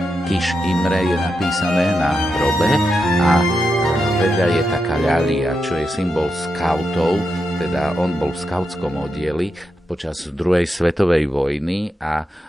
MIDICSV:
0, 0, Header, 1, 5, 480
1, 0, Start_track
1, 0, Tempo, 465477
1, 250, Time_signature, 2, 2, 24, 8
1, 3607, Tempo, 482703
1, 5047, Tempo, 536193
1, 5527, Tempo, 576923
1, 9916, End_track
2, 0, Start_track
2, 0, Title_t, "Violin"
2, 0, Program_c, 0, 40
2, 7, Note_on_c, 0, 89, 82
2, 89, Note_off_c, 0, 89, 0
2, 242, Note_on_c, 0, 91, 97
2, 483, Note_off_c, 0, 91, 0
2, 487, Note_on_c, 0, 94, 102
2, 1077, Note_off_c, 0, 94, 0
2, 1085, Note_on_c, 0, 92, 98
2, 1197, Note_off_c, 0, 92, 0
2, 1203, Note_on_c, 0, 91, 103
2, 1286, Note_off_c, 0, 91, 0
2, 1456, Note_on_c, 0, 89, 127
2, 1690, Note_on_c, 0, 87, 110
2, 1705, Note_off_c, 0, 89, 0
2, 2175, Note_off_c, 0, 87, 0
2, 2180, Note_on_c, 0, 91, 127
2, 2406, Note_off_c, 0, 91, 0
2, 2412, Note_on_c, 0, 94, 127
2, 3020, Note_on_c, 0, 92, 99
2, 3036, Note_off_c, 0, 94, 0
2, 3108, Note_off_c, 0, 92, 0
2, 3114, Note_on_c, 0, 93, 127
2, 3353, Note_off_c, 0, 93, 0
2, 3358, Note_on_c, 0, 96, 127
2, 3947, Note_on_c, 0, 94, 109
2, 3962, Note_off_c, 0, 96, 0
2, 4063, Note_on_c, 0, 89, 113
2, 4078, Note_off_c, 0, 94, 0
2, 4302, Note_on_c, 0, 92, 126
2, 4317, Note_off_c, 0, 89, 0
2, 4426, Note_on_c, 0, 91, 115
2, 4441, Note_off_c, 0, 92, 0
2, 4532, Note_on_c, 0, 89, 110
2, 4546, Note_off_c, 0, 91, 0
2, 4777, Note_off_c, 0, 89, 0
2, 4783, Note_on_c, 0, 89, 96
2, 4862, Note_off_c, 0, 89, 0
2, 5038, Note_on_c, 0, 84, 110
2, 5156, Note_off_c, 0, 84, 0
2, 5163, Note_on_c, 0, 85, 92
2, 5210, Note_off_c, 0, 85, 0
2, 5264, Note_on_c, 0, 87, 99
2, 5335, Note_off_c, 0, 87, 0
2, 5526, Note_on_c, 0, 88, 88
2, 5999, Note_off_c, 0, 88, 0
2, 6008, Note_on_c, 0, 89, 94
2, 8559, Note_off_c, 0, 89, 0
2, 9916, End_track
3, 0, Start_track
3, 0, Title_t, "Violin"
3, 0, Program_c, 1, 40
3, 0, Note_on_c, 1, 77, 80
3, 247, Note_on_c, 1, 79, 88
3, 263, Note_off_c, 1, 77, 0
3, 484, Note_on_c, 1, 82, 96
3, 499, Note_off_c, 1, 79, 0
3, 1094, Note_on_c, 1, 80, 89
3, 1109, Note_off_c, 1, 82, 0
3, 1198, Note_off_c, 1, 80, 0
3, 1204, Note_on_c, 1, 79, 102
3, 1286, Note_off_c, 1, 79, 0
3, 1456, Note_on_c, 1, 77, 102
3, 1539, Note_off_c, 1, 77, 0
3, 1706, Note_on_c, 1, 75, 110
3, 2170, Note_off_c, 1, 75, 0
3, 2177, Note_on_c, 1, 79, 118
3, 2259, Note_off_c, 1, 79, 0
3, 2408, Note_on_c, 1, 82, 127
3, 2993, Note_off_c, 1, 82, 0
3, 3007, Note_on_c, 1, 80, 96
3, 3115, Note_on_c, 1, 81, 111
3, 3131, Note_off_c, 1, 80, 0
3, 3367, Note_on_c, 1, 84, 126
3, 3382, Note_off_c, 1, 81, 0
3, 3949, Note_off_c, 1, 84, 0
3, 3955, Note_on_c, 1, 82, 99
3, 4003, Note_off_c, 1, 82, 0
3, 4064, Note_on_c, 1, 77, 117
3, 4318, Note_on_c, 1, 80, 104
3, 4333, Note_off_c, 1, 77, 0
3, 4428, Note_on_c, 1, 79, 91
3, 4442, Note_off_c, 1, 80, 0
3, 4549, Note_off_c, 1, 79, 0
3, 4554, Note_on_c, 1, 77, 105
3, 4787, Note_off_c, 1, 77, 0
3, 4793, Note_on_c, 1, 77, 102
3, 4872, Note_off_c, 1, 77, 0
3, 5056, Note_on_c, 1, 72, 93
3, 5160, Note_on_c, 1, 73, 82
3, 5174, Note_off_c, 1, 72, 0
3, 5273, Note_off_c, 1, 73, 0
3, 5278, Note_on_c, 1, 75, 88
3, 5350, Note_off_c, 1, 75, 0
3, 5524, Note_on_c, 1, 76, 81
3, 5998, Note_off_c, 1, 76, 0
3, 6015, Note_on_c, 1, 77, 83
3, 8562, Note_off_c, 1, 77, 0
3, 9916, End_track
4, 0, Start_track
4, 0, Title_t, "Viola"
4, 0, Program_c, 2, 41
4, 0, Note_on_c, 2, 61, 72
4, 250, Note_on_c, 2, 60, 75
4, 265, Note_off_c, 2, 61, 0
4, 724, Note_off_c, 2, 60, 0
4, 730, Note_on_c, 2, 58, 84
4, 968, Note_on_c, 2, 61, 82
4, 983, Note_off_c, 2, 58, 0
4, 1210, Note_on_c, 2, 60, 80
4, 1226, Note_off_c, 2, 61, 0
4, 1695, Note_off_c, 2, 60, 0
4, 1699, Note_on_c, 2, 60, 81
4, 2177, Note_on_c, 2, 63, 91
4, 2193, Note_off_c, 2, 60, 0
4, 2634, Note_off_c, 2, 63, 0
4, 2641, Note_on_c, 2, 63, 101
4, 3117, Note_on_c, 2, 65, 91
4, 3133, Note_off_c, 2, 63, 0
4, 3599, Note_on_c, 2, 67, 99
4, 3614, Note_off_c, 2, 65, 0
4, 4066, Note_off_c, 2, 67, 0
4, 4072, Note_on_c, 2, 65, 85
4, 4531, Note_off_c, 2, 65, 0
4, 4537, Note_on_c, 2, 65, 88
4, 5040, Note_on_c, 2, 68, 75
4, 5055, Note_off_c, 2, 65, 0
4, 5523, Note_on_c, 2, 67, 66
4, 5536, Note_off_c, 2, 68, 0
4, 5804, Note_off_c, 2, 67, 0
4, 6006, Note_on_c, 2, 69, 80
4, 8558, Note_off_c, 2, 69, 0
4, 9916, End_track
5, 0, Start_track
5, 0, Title_t, "Cello"
5, 0, Program_c, 3, 42
5, 0, Note_on_c, 3, 41, 78
5, 248, Note_on_c, 3, 40, 78
5, 264, Note_off_c, 3, 41, 0
5, 1217, Note_on_c, 3, 41, 81
5, 1232, Note_off_c, 3, 40, 0
5, 2165, Note_off_c, 3, 41, 0
5, 2171, Note_on_c, 3, 39, 95
5, 2652, Note_on_c, 3, 44, 106
5, 2668, Note_off_c, 3, 39, 0
5, 3120, Note_off_c, 3, 44, 0
5, 3126, Note_on_c, 3, 41, 105
5, 3596, Note_off_c, 3, 41, 0
5, 3603, Note_on_c, 3, 46, 95
5, 4073, Note_on_c, 3, 44, 99
5, 4088, Note_off_c, 3, 46, 0
5, 4546, Note_on_c, 3, 46, 88
5, 4561, Note_off_c, 3, 44, 0
5, 5034, Note_off_c, 3, 46, 0
5, 5040, Note_on_c, 3, 48, 77
5, 5514, Note_off_c, 3, 48, 0
5, 5529, Note_on_c, 3, 48, 80
5, 5596, Note_off_c, 3, 48, 0
5, 6008, Note_on_c, 3, 41, 83
5, 8559, Note_off_c, 3, 41, 0
5, 9916, End_track
0, 0, End_of_file